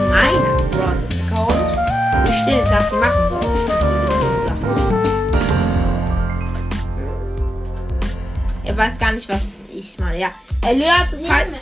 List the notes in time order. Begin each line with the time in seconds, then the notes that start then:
Already playing: G1 D5
0.21 C5, ride
0.34 C2 D#3 A3 D4 G4 C5, ride
0.58 ride
0.72 A#1 D3 G3 C4 F4 A#4, ride
1.10 F2, hi-hat pedal, ride
1.36 ride
1.49 D#2 F3 A#3 D#4 A4 D5, hi-hat pedal, ride
1.54 D#5
1.73 F5, kick, ride
1.87 A#2 G5, ride
2.12 D3 G3 C4 F4 A#4, kick
2.24 A2, snare, hi-hat pedal, ride
2.29 F5
2.51 D5, kick, ride
2.63 G2 D#5, ride
2.88 C5, muted upright bass stroke
3.02 F2 D5, ride
3.30 F4
3.41 D#2 A#4, hi-hat pedal, ride
3.55 snare
3.67 D#5, snare, ride
3.80 D2 D3 G3 C4 F4 A#4 D5, hi-hat pedal, ride
4.07 C5, ride
4.20 C2 A#4, snare, ride
4.34 A#1
4.47 F1 D#4, kick
4.61 A1 D3 G3 C4 F4 A#4
4.66 G4
4.77 snare
4.90 A4, mid tom
5.04 G1, snare, hi-hat pedal
5.33 D#3 A#3 D4 G4 A#4, kick, crash
5.48 F1 F2 F3 C4 A4 C5, kick, crash
5.78 cymbal swell
5.95 D#5
6.02 A5
6.10 D6
6.20 F6
6.30 C7
6.41 D#7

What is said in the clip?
meinen Brothers Account bestimmt, was ich machen soll. Ich kann übelst dumme Sachen. Mhm. Er weiß gar nicht, was ich meine. Ja. Er lernt nimm, halt.